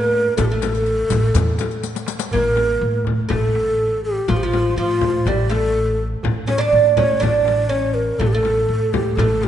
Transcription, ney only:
0, 0, Header, 1, 2, 480
1, 0, Start_track
1, 0, Tempo, 489396
1, 364, Time_signature, 4, 2, 24, 8
1, 9296, End_track
2, 0, Start_track
2, 0, Title_t, "Ney"
2, 0, Program_c, 0, 77
2, 0, Note_on_c, 0, 70, 90
2, 359, Note_off_c, 0, 70, 0
2, 365, Note_on_c, 0, 69, 65
2, 438, Note_on_c, 0, 67, 55
2, 453, Note_off_c, 0, 69, 0
2, 498, Note_on_c, 0, 69, 77
2, 513, Note_off_c, 0, 67, 0
2, 1802, Note_off_c, 0, 69, 0
2, 2280, Note_on_c, 0, 70, 93
2, 2962, Note_off_c, 0, 70, 0
2, 3259, Note_on_c, 0, 69, 92
2, 3931, Note_off_c, 0, 69, 0
2, 3964, Note_on_c, 0, 67, 83
2, 4212, Note_on_c, 0, 65, 73
2, 4227, Note_off_c, 0, 67, 0
2, 4281, Note_on_c, 0, 67, 61
2, 4296, Note_off_c, 0, 65, 0
2, 4357, Note_on_c, 0, 65, 78
2, 4371, Note_off_c, 0, 67, 0
2, 4676, Note_off_c, 0, 65, 0
2, 4682, Note_on_c, 0, 65, 85
2, 5176, Note_on_c, 0, 67, 78
2, 5191, Note_off_c, 0, 65, 0
2, 5410, Note_on_c, 0, 69, 86
2, 5425, Note_off_c, 0, 67, 0
2, 5886, Note_off_c, 0, 69, 0
2, 6358, Note_on_c, 0, 73, 86
2, 6486, Note_on_c, 0, 74, 89
2, 6501, Note_off_c, 0, 73, 0
2, 6853, Note_on_c, 0, 73, 89
2, 6868, Note_off_c, 0, 74, 0
2, 7086, Note_on_c, 0, 74, 85
2, 7101, Note_off_c, 0, 73, 0
2, 7551, Note_on_c, 0, 73, 90
2, 7566, Note_off_c, 0, 74, 0
2, 7789, Note_on_c, 0, 70, 79
2, 7804, Note_off_c, 0, 73, 0
2, 8039, Note_on_c, 0, 69, 80
2, 8053, Note_off_c, 0, 70, 0
2, 8111, Note_on_c, 0, 67, 67
2, 8126, Note_off_c, 0, 69, 0
2, 8170, Note_on_c, 0, 69, 88
2, 8185, Note_off_c, 0, 67, 0
2, 8764, Note_on_c, 0, 67, 76
2, 8778, Note_off_c, 0, 69, 0
2, 8984, Note_on_c, 0, 69, 76
2, 8999, Note_off_c, 0, 67, 0
2, 9250, Note_on_c, 0, 67, 70
2, 9265, Note_off_c, 0, 69, 0
2, 9296, Note_off_c, 0, 67, 0
2, 9296, End_track
0, 0, End_of_file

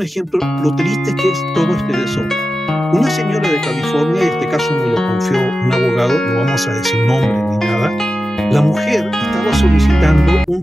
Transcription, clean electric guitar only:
0, 0, Header, 1, 2, 480
1, 0, Start_track
1, 0, Key_signature, -5, "major"
1, 0, Tempo, 758725
1, 264, Time_signature, 6, 3, 24, 8
1, 6606, End_track
2, 0, Start_track
2, 0, Title_t, "Clean electric guitar"
2, 0, Program_c, 0, 27
2, 264, Note_on_c, 0, 49, 51
2, 503, Note_on_c, 0, 65, 40
2, 752, Note_on_c, 0, 73, 46
2, 987, Note_on_c, 0, 56, 47
2, 1217, Note_off_c, 0, 65, 0
2, 1225, Note_on_c, 0, 65, 39
2, 1459, Note_off_c, 0, 73, 0
2, 1461, Note_on_c, 0, 73, 53
2, 1696, Note_off_c, 0, 49, 0
2, 1699, Note_on_c, 0, 51, 56
2, 1752, Note_off_c, 0, 65, 0
2, 1753, Note_off_c, 0, 56, 0
2, 1940, Note_on_c, 0, 66, 46
2, 2175, Note_off_c, 0, 73, 0
2, 2178, Note_on_c, 0, 68, 55
2, 2297, Note_off_c, 0, 68, 0
2, 2297, Note_on_c, 0, 70, 43
2, 2426, Note_on_c, 0, 58, 43
2, 2661, Note_off_c, 0, 66, 0
2, 2663, Note_on_c, 0, 66, 42
2, 2897, Note_off_c, 0, 70, 0
2, 2904, Note_on_c, 0, 70, 51
2, 3141, Note_off_c, 0, 58, 0
2, 3142, Note_off_c, 0, 51, 0
2, 3143, Note_on_c, 0, 54, 60
2, 3377, Note_off_c, 0, 66, 0
2, 3380, Note_on_c, 0, 68, 46
2, 3399, Note_off_c, 0, 70, 0
2, 3623, Note_on_c, 0, 70, 53
2, 3857, Note_on_c, 0, 61, 50
2, 4097, Note_off_c, 0, 68, 0
2, 4099, Note_on_c, 0, 68, 50
2, 4328, Note_off_c, 0, 70, 0
2, 4336, Note_on_c, 0, 70, 50
2, 4574, Note_on_c, 0, 44, 65
2, 4584, Note_off_c, 0, 54, 0
2, 4628, Note_off_c, 0, 70, 0
2, 4629, Note_off_c, 0, 61, 0
2, 4815, Note_off_c, 0, 68, 0
2, 4817, Note_on_c, 0, 65, 54
2, 5061, Note_on_c, 0, 68, 53
2, 5295, Note_off_c, 0, 44, 0
2, 5303, Note_on_c, 0, 44, 61
2, 5349, Note_off_c, 0, 65, 0
2, 5546, Note_on_c, 0, 63, 49
2, 5775, Note_off_c, 0, 68, 0
2, 5778, Note_on_c, 0, 68, 51
2, 6023, Note_on_c, 0, 49, 61
2, 6024, Note_off_c, 0, 68, 0
2, 6027, Note_on_c, 0, 68, 43
2, 6072, Note_off_c, 0, 44, 0
2, 6073, Note_off_c, 0, 63, 0
2, 6262, Note_on_c, 0, 65, 50
2, 6498, Note_off_c, 0, 68, 0
2, 6505, Note_on_c, 0, 68, 52
2, 6606, Note_off_c, 0, 49, 0
2, 6606, Note_off_c, 0, 65, 0
2, 6606, Note_off_c, 0, 68, 0
2, 6606, End_track
0, 0, End_of_file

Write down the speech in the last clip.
ejemplo, lo triste que es todo este desorden. Una señora de California, y este caso me lo confió un abogado, no vamos a decir nombre ni nada, la mujer estaba solicitando un